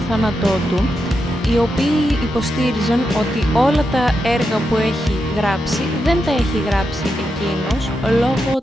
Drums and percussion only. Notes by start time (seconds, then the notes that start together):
0.45 snare, open hi-hat
0.78 kick
0.96 snare
1.11 kick, open hi-hat
1.44 kick
1.78 snare, open hi-hat
2.10 kick
2.44 open hi-hat
3.10 snare, open hi-hat
3.42 kick
3.75 kick, open hi-hat
4.08 kick
4.41 snare, open hi-hat
5.07 kick, open hi-hat
5.72 snare, open hi-hat
6.06 kick
6.23 snare
6.39 kick, open hi-hat
6.72 kick
7.05 snare, open hi-hat
7.71 kick, open hi-hat
8.37 snare, open hi-hat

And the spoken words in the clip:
θάνατό του, οι οποίοι υποστήριζαν ότι όλα τα έργα που έχει γράψει δεν τα έχει γράψει εκείνος λόγω